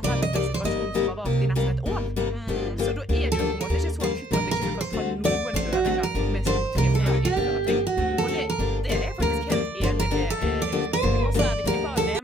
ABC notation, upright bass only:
X:1
M:4/4
L:1/8
Q:"Swing" 1/4=196
K:Gm
V:1 name="Upright bass" clef=bass
C,,4 G,,,4 | C,,4 G,,,4 | G,,,4 D,,4 | E,,4 B,,,4 |
D,,4 A,,,4 | G,,,4 C,,4 | G,,,4 D,,4 | G,,,4 D,,4 |
G,,,4 D,,4 | G,,,4 D,,4 |]